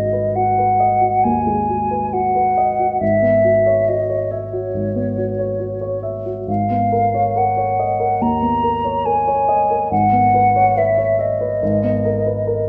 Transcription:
0.00 1.20 G#1 soft
0.00 1.47 G#3 soft
0.00 0.27 F#4 soft
0.00 0.37 D#5 medium
0.13 0.49 B4 soft
0.35 0.71 F#4 soft
0.35 1.25 F#5 medium
0.58 0.93 B4 soft
0.80 1.15 D#5 soft
1.01 1.37 F#4 soft
1.23 1.60 D#2 soft
1.23 2.14 G#5 medium
1.47 1.82 G#3 soft
1.69 2.05 F#4 soft
1.91 2.26 B4 soft
2.13 2.48 F#4 soft
2.13 2.99 F#5 medium
2.35 2.70 B4 soft
2.58 2.93 D#5 soft
2.79 3.01 F#4 soft
3.00 4.71 G#1 soft
3.00 3.89 E5 medium
3.22 3.58 B3 soft
3.44 3.80 F#4 soft
3.66 4.02 C#5 soft
3.88 4.23 F#4 soft
3.88 4.32 D#5 medium
4.10 4.45 C#5 soft
4.31 6.03 C#5 medium
4.31 4.66 E5 soft
4.53 4.88 F#4 soft
4.74 6.44 G#1 soft
4.96 5.30 B3 soft
5.18 5.52 F#4 soft
5.39 5.73 C#5 soft
5.59 5.95 F#4 soft
5.81 6.17 C#5 soft
6.03 6.39 E5 soft
6.25 6.48 F#4 soft
6.47 8.17 G#1 soft
6.47 7.39 F5 medium
6.70 7.06 B3 soft
6.92 7.28 A#4 soft
7.14 7.49 C#5 soft
7.36 7.70 A#4 soft
7.36 8.23 F#5 medium
7.57 7.91 C#5 soft
7.80 8.13 D#5 soft
8.00 8.34 A#4 soft
8.21 8.55 D#2 soft
8.21 9.07 A#5 medium
8.42 8.76 B3 soft
8.63 8.97 A#4 soft
8.84 9.18 C#5 soft
9.05 9.40 A#4 soft
9.05 9.90 G#5 medium
9.28 9.62 C#5 soft
9.49 9.83 D#5 soft
9.70 9.92 A#4 soft
9.91 11.57 G#1 soft
9.91 10.79 F#5 medium
10.13 10.47 B3 soft
10.34 10.68 B4 soft
10.56 10.90 C#5 soft
10.77 11.11 B4 soft
10.77 11.22 E5 medium
10.98 11.32 C#5 soft
11.19 12.69 D#5 medium
11.19 11.53 E5 soft
11.41 11.62 B4 soft
11.62 12.69 G#1 soft
11.83 12.17 B3 soft
12.05 12.39 A#4 soft
12.26 12.60 B4 soft
12.47 12.69 A#4 soft

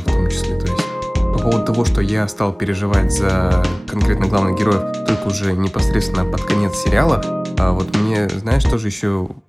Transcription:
0.00 2.90 D#4 medium
0.05 0.69 F1 loud
0.05 1.07 C3 loud
0.05 1.07 F3 medium
0.05 2.90 F3 medium
0.05 1.08 G#3 medium
0.05 1.08 D#4 loud
0.05 2.90 G#4 medium
0.05 0.62 A#4 loud
0.05 0.63 A#5 medium
0.05 kick loud
0.05 closed hi-hat loud
0.30 closed hi-hat medium
0.44 closed hi-hat medium
0.66 0.79 C5 medium
0.66 0.79 C6 medium
0.66 closed hi-hat medium
0.79 1.34 C5 medium
0.79 1.35 C6 medium
0.79 snare loud
0.79 snare medium
0.79 closed hi-hat medium
1.02 muted picked electric bass stroke soft
1.02 closed hi-hat medium
1.15 1.46 F1 loud
1.15 1.49 C3 loud
1.15 1.49 F3 medium
1.15 1.49 G#3 medium
1.15 1.49 D#4 loud
1.15 kick medium
1.15 closed hi-hat medium
1.38 1.70 D#5 medium
1.38 1.70 D#6 medium
1.38 closed hi-hat medium
1.51 2.22 C3 medium
1.51 2.23 F3 medium
1.51 2.23 G#3 medium
1.51 2.23 D#4 loud
1.51 closed hi-hat medium
1.74 closed hi-hat medium
1.86 kick medium
1.86 closed hi-hat medium
2.09 closed hi-hat medium
2.94 3.55 C2 loud
2.94 3.94 C3 medium
2.94 3.94 G3 medium
2.94 3.95 A#3 medium
2.94 3.95 D#4 loud
2.94 3.48 A#4 loud
2.94 3.49 A#5 medium
2.94 kick loud
2.94 closed hi-hat loud
3.16 closed hi-hat medium
3.29 closed hi-hat medium
3.51 3.63 C5 medium
3.51 3.64 C6 medium
3.51 kick loud
3.51 closed hi-hat medium
3.64 snare loud
3.64 snare medium
3.64 closed hi-hat medium
3.88 muted picked electric bass stroke soft
3.88 closed hi-hat medium
4.01 4.32 A#1 medium
4.01 4.34 C3 medium
4.01 4.34 G3 medium
4.01 4.34 A#3 medium
4.01 4.35 D#4 loud
4.01 4.21 A#4 medium
4.01 4.21 A#5 medium
4.01 kick medium
4.01 closed hi-hat medium
4.24 closed hi-hat medium
4.35 5.36 C3 medium
4.35 5.37 G3 medium
4.35 5.37 A#3 medium
4.35 5.37 D#4 loud
4.35 4.56 C5 medium
4.35 4.57 C6 medium
4.35 closed hi-hat medium
4.59 4.71 C5 medium
4.59 4.71 C6 medium
4.59 closed hi-hat soft
4.72 5.27 D#5 medium
4.72 5.27 D#6 medium
4.72 closed hi-hat medium
4.94 closed hi-hat medium
5.08 snare loud
5.08 snare medium
5.08 closed hi-hat medium
5.30 closed hi-hat medium
5.43 closed hi-hat medium
5.66 closed hi-hat medium
5.77 6.41 F1 loud
5.77 6.79 C3 medium
5.77 6.79 F3 medium
5.77 6.79 G#3 medium
5.77 6.79 D#4 loud
5.77 6.33 A#4 loud
5.77 6.34 A#5 medium
5.77 kick loud
5.77 closed hi-hat loud
6.02 closed hi-hat medium
6.15 closed hi-hat medium
6.37 6.49 C5 medium
6.37 6.50 C6 medium
6.37 closed hi-hat medium
6.50 7.05 C5 medium
6.50 7.06 C6 medium
6.50 snare loud
6.50 snare medium
6.50 closed hi-hat medium
6.73 muted picked electric bass stroke soft
6.73 closed hi-hat medium
6.86 7.17 F1 loud
6.86 7.20 C3 loud
6.86 7.20 F3 medium
6.86 7.20 G#3 medium
6.86 7.20 D#4 loud
6.86 kick medium
6.86 closed hi-hat medium
7.08 7.41 D#5 medium
7.08 7.41 D#6 medium
7.08 closed hi-hat soft
7.23 8.23 C3 loud
7.23 8.23 F3 medium
7.23 8.23 G#3 medium
7.23 8.24 D#4 loud
7.23 closed hi-hat medium
7.45 closed hi-hat medium
7.57 kick medium
7.57 closed hi-hat medium
7.80 closed hi-hat medium
7.94 snare loud
7.94 snare medium
7.94 closed hi-hat loud
8.15 closed hi-hat medium
8.29 closed hi-hat medium
8.51 kick loud
8.51 closed hi-hat medium
8.65 8.74 C2 loud
8.65 8.74 C3 medium
8.65 8.74 G3 medium
8.65 8.74 A#3 medium
8.65 8.74 D#4 loud
8.65 8.74 A#4 loud
8.65 8.74 A#5 medium
8.65 kick loud
8.65 closed hi-hat loud

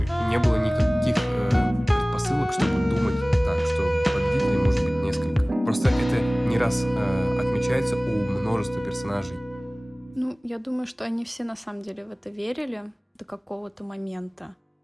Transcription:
0.00 0.40 F1 medium
0.07 0.46 F4 medium
0.07 open hi-hat soft
0.44 1.12 E1 medium
0.44 1.20 D#4 loud
0.44 kick loud
0.44 closed hi-hat medium
0.78 1.08 F#3 medium
0.78 1.08 G#3 medium
0.78 1.08 A#3 medium
0.78 1.09 B3 medium
0.78 1.09 D#4 medium
0.78 kick medium
0.78 closed hi-hat medium
1.15 1.85 B1 medium
1.15 1.53 B3 medium
1.15 snare loud
1.15 closed hi-hat medium
1.50 1.80 F#3 medium
1.50 1.80 G#3 medium
1.50 1.81 A#3 medium
1.50 1.81 B3 medium
1.50 1.81 D#4 medium
1.50 kick medium
1.50 closed hi-hat medium
1.54 1.70 F#4 medium
1.87 2.45 A#1 medium
1.87 2.27 G#4 loud
1.87 kick medium
1.87 closed hi-hat medium
2.24 2.63 F#4 medium
2.24 closed hi-hat medium
2.49 muted fretless electric bass stroke soft
2.58 3.33 C#2 medium
2.58 3.14 F#3 medium
2.58 3.15 G#3 medium
2.58 3.15 A#3 medium
2.58 3.15 B3 medium
2.58 3.16 D#4 medium
2.58 3.23 A#4 medium
2.58 snare medium
2.58 closed hi-hat medium
2.96 open hi-hat soft
3.22 5.50 B4 loud
3.33 4.02 D#2 medium
3.33 kick loud
3.33 closed hi-hat medium
3.58 snare soft
3.70 closed hi-hat medium
4.05 4.40 C#2 medium
4.05 snare loud
4.05 closed hi-hat medium
4.39 4.76 A#1 medium
4.39 5.44 G3 medium
4.39 5.45 B3 medium
4.39 5.45 C#4 medium
4.39 5.46 D#4 medium
4.39 closed hi-hat medium
4.65 kick medium
4.77 5.35 D#2 medium
4.77 closed hi-hat medium
5.13 closed hi-hat medium
5.36 muted fretless electric bass stroke soft
5.36 kick medium
5.48 5.85 G3 medium
5.48 5.86 A#3 medium
5.48 5.85 B3 medium
5.48 5.86 C#4 medium
5.48 5.87 D#4 medium
5.79 10.09 F#3 medium
5.85 10.15 B1 medium
5.85 10.16 B3 medium
5.85 9.87 B4 medium
5.85 kick medium
5.85 crash medium
5.89 10.19 C#4 medium
5.89 10.22 D#4 medium

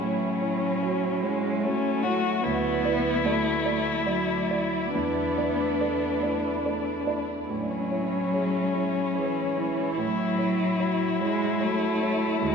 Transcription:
0.00 2.41 A2 soft
0.00 1.24 F#3 medium
0.00 4.94 F#3 soft
0.00 1.62 C#4 soft
0.00 2.40 E4 soft
0.00 2.40 C#5 soft
0.41 0.78 E4 soft
0.41 0.78 C#5 soft
0.83 1.19 F#4 soft
0.83 1.19 C#5 soft
1.22 1.65 G#3 medium
1.22 1.60 E4 soft
1.22 1.60 C#5 soft
1.63 2.44 A3 medium
1.63 2.05 C#4 medium
1.63 2.01 F#4 soft
1.63 2.01 C#5 soft
2.03 2.41 E4 soft
2.03 2.44 F#4 medium
2.03 2.41 C#5 soft
2.43 4.90 D2 medium
2.43 3.26 B3 medium
2.43 4.93 E4 medium
2.43 7.46 E4 medium
2.43 7.50 D5 soft
2.85 3.21 E4 soft
2.85 3.21 D5 soft
3.24 4.07 A3 medium
3.24 3.61 F#4 soft
3.24 3.61 D5 soft
3.66 4.02 E4 soft
3.66 4.02 D5 soft
4.06 4.94 F#3 medium
4.06 4.45 F#4 soft
4.06 4.46 D5 soft
4.50 4.90 E4 soft
4.50 4.91 D5 soft
4.93 7.46 E2 soft
4.93 7.50 A3 soft
4.93 7.04 B3 medium
4.93 7.25 D4 soft
5.38 5.76 E4 soft
5.38 5.77 D5 soft
5.81 6.19 A4 soft
5.81 6.20 D5 soft
6.23 6.61 E4 soft
6.23 6.61 D5 soft
6.66 7.04 A4 soft
6.66 7.04 D5 soft
7.07 7.45 E4 soft
7.07 7.46 D5 soft
7.49 9.95 A2 soft
7.49 9.19 F#3 medium
7.49 9.99 G#3 soft
7.49 9.95 C#4 soft
7.49 12.39 E4 soft
7.49 12.43 C#5 soft
7.91 8.29 E4 soft
7.91 8.29 C#5 soft
8.33 8.70 G#4 soft
8.33 8.71 C#5 soft
8.74 9.12 E4 soft
8.74 9.12 C#5 soft
9.15 10.01 E3 medium
9.15 9.53 G#4 soft
9.15 9.53 C#5 soft
9.57 9.95 E4 soft
9.57 9.95 C#5 soft
9.97 12.38 A2 soft
9.97 12.42 F#3 soft
9.97 11.21 F#3 medium
9.97 12.54 E4 medium
10.38 10.76 E4 soft
10.38 10.76 C#5 soft
10.79 11.17 F#4 soft
10.79 11.17 C#5 soft
11.21 11.64 G#3 medium
11.21 11.58 E4 soft
11.21 11.58 C#5 soft
11.60 12.42 A3 medium
11.60 11.98 F#4 soft
11.60 11.98 C#5 soft
12.02 12.39 E4 soft
12.02 12.39 C#5 soft
12.42 12.54 D2 medium
12.42 12.54 F#3 medium
12.42 12.54 G#3 loud
12.42 12.54 E4 medium
12.42 12.54 D5 medium

